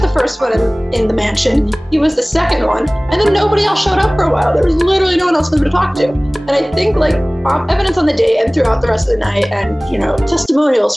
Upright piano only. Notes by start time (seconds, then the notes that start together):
Already playing: G3 G4 A4 F5
0.01 C5 A5
0.39 F5 D6
0.54 F3 F4 G4
0.58 G#4 E5
0.64 A4
2.49 C5 A5
2.70 E5 C6
2.87 E5
3.09 C5 A5
3.24 D#3 D#4 F4 C#5 F5
3.32 G4
3.47 G5
3.64 A#5
4.00 D3 D4 F#4
4.04 C5 D#5
4.12 E5
5.94 D3 D4 F#4 C5 E5
6.55 A4 F#5
6.73 E5
6.94 F#4 D5
7.09 F3 C4 G4
7.13 A4 E5
9.63 A4 F5
9.81 G5
10.02 G4 E5
10.16 G3 D4 A4
10.20 A#4 F5